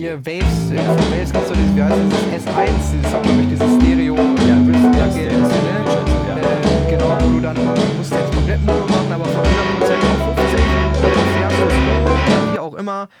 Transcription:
0.41 A1 A2 E3, kick, snare, ride
0.77 A2 E3 C#5 E5, snare, ride
0.88 G4 B4 C#5 E5
0.98 C#2 A2 F#3, snare, ride
1.34 A2 F#3 G4 B4 C#5 E5, snare, ride
1.54 E2 A2 G3, kick, snare, ride
1.90 A2 G3 G4 B4 C#5 E5, snare, ride
2.10 G2 A2 F#3, snare, ride
2.46 A2 F#3 C#5 E5, snare, ride
2.57 G4 B4 C#5 G5
2.67 D2 D3 A3, kick, snare, ride
3.03 D3 A3 C5 E5, snare, ride
3.13 F#4 A4 C5 E5
3.23 F#2 D3 B3, snare, ride
3.60 D3 B3 F#4 A4 C5 E5, snare, ride
3.80 C2 D3 C4, kick, snare, ride
4.17 D3 C4 F#4 A4 C5 E5, snare, ride
4.37 F#2 D3 B3, snare, ride
4.73 D3 B3 C5 E5, snare, ride
4.83 F#4 A4 C5 F#5
4.93 E1 E2 B2 G3, kick, snare, ride
5.13 C4
5.30 E2 B2 D4 B4 D5, snare, ride
5.39 F#4 G#4 B4 D5
5.50 G#1 E2 C#3, snare, ride
5.85 E2 C#3 F#4 G#4 B4 D5, snare, ride
6.06 B1 E2 D3 D4, kick, snare, ride
6.28 C4
6.42 E2 D3 F#4 G#4 B4 D5, snare, ride
6.47 G3
6.63 D2 E2 C#3 E3, snare, ride
6.84 E3
6.99 E2 C#3 B4 D5, snare, ride
7.09 F#4 G#4 B4 E5
7.19 B1 E2 B2, kick, snare, ride
7.55 E2 B2 B4 D5, snare, ride
7.65 F#4 G#4 B4 D5
7.75 G#1 E2 C#3, snare, ride
8.11 E2 C#3 F#4 G#4 B4 D5, snare, ride
8.32 D2 E2 D3, kick, snare, ride
8.67 E2 D3 F#4 G#4 B4 E5, snare, ride
8.88 G#1 E2 C#3, snare, ride
9.24 E2 C#3 B4 D5, snare, ride
9.35 F#4 G#4 B4 D5
9.44 A1 A2 G3 C#4 F#4, kick, snare, crash
9.80 F#4 G4 B4 C#5, snare, ride
9.91 A2 G3 C#4 F#4
10.01 C#2 C4, snare, ride
10.20 E4
10.37 A2 G3 C4 C#4 F#4 G4 B4 E5, snare, ride
10.56 D2 A2 G3 C4 C#4 F#4, kick, snare, ride
10.77 E4
10.93 C4 B4 C#5, snare, ride
11.03 A2 G3 C#4 F#4 G4 B4 C#5
11.13 F#2 A2 G3 C4 C#4 F#4, snare, ride
11.33 E4
11.49 A2 G3 C4 C#4 F#4 B4 C#5, snare, ride
11.58 F#4 G4 B4 C#5, muted overdriven electric guitar stroke
11.69 D2 D3 C4 F#4 B4, kick, snare, ride
11.90 E4
12.06 C4 E4 F#4 B4 C5, snare, ride
12.16 D3 C4 F#4 B4
12.26 A2 D4, snare, ride

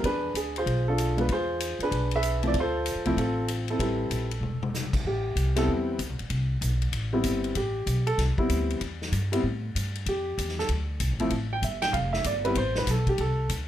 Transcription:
0.00 E2 A#4, kick, ride
0.05 D4 G#4 B4
0.34 D2 G#4, hi-hat pedal, ride
0.56 F4 G#4 C5, ride
0.66 B1, kick, ride
0.88 D4 F4 A4
0.98 hi-hat pedal, ride
1.17 G#3 B3 D4 F4 B4, ride
1.29 E2 G#4 C5, kick, ride
1.33 F4
1.60 hi-hat pedal, ride
1.79 F2 B4, ride
1.83 D4 G#4
1.91 B1, kick, ride
2.11 ride
2.16 G#4 B4 E5
2.23 hi-hat pedal, ride
2.43 F3 A3 C4 E4, ride
2.47 D5
2.54 D2, kick, ride
2.59 F4 A4 C5
2.86 hi-hat pedal, ride
2.95 F2
3.05 C2 F3 A3 C4 E4, ride
3.17 A1 C4 F4 A4, kick, ride
3.48 hi-hat pedal, ride
3.68 C4 E4 A4, ride
3.79 A1 G3 C4 E4 B4, kick, ride
4.10 A#1, hi-hat pedal, ride
4.31 ride
4.41 E1, mid tom
4.63 mid tom
4.74 snare, hi-hat pedal
4.93 muted upright bass stroke, kick, crash
5.05 A1 G4, kick
5.35 C2, kick, hi-hat pedal, ride
5.56 G3 B3 C4 E4 A4, snare, ride
5.67 E2, kick
5.98 D2, kick, hi-hat pedal, ride
6.09 C2
6.19 A1, ride
6.30 C2, kick, ride
6.61 B1, kick, hi-hat pedal, ride
6.82 ride
6.92 A1, kick, ride
7.13 G3 B3 C4 E4
7.24 G1, kick, hi-hat pedal, ride
7.44 ride
7.55 A1 G4, kick, ride
7.86 B1, kick, hi-hat pedal, ride
8.07 A4, ride
8.18 C2, kick, snare, ride
8.38 G3 B3 C4 E4, muted upright bass stroke, kick
8.49 D2, kick, hi-hat pedal, ride
8.70 ride
8.81 E2, kick, ride
9.02 snare
9.12 G2, kick, hi-hat pedal, ride
9.32 G3 B3 C4 E4, ride
9.43 A2, kick
9.75 G2, kick, hi-hat pedal, ride
9.95 ride
10.06 F2 G4, kick, ride
10.38 E2, kick, hi-hat pedal, ride
10.49 snare
10.59 A4, snare
10.69 D2, kick, ride
11.00 C2, kick, hi-hat pedal, ride
11.11 A1
11.19 F1 F3 A3 C4 E4, ride
11.30 A1, kick, ride
11.53 G5
11.62 G1 E5, kick, hi-hat pedal, ride
11.82 G5, snare, ride
11.93 F1 F5, kick, ride
12.13 E5, snare
12.24 G1 D5, kick, hi-hat pedal, ride
12.45 G3 B3 C4 E4 B4, ride
12.55 A1 C5, kick, ride
12.75 B4, snare
12.87 B1, kick, snare, hi-hat pedal, ride
12.91 A4
13.07 G4, kick, ride
13.18 C2 A4, kick, ride
13.49 D2, kick, hi-hat pedal, ride

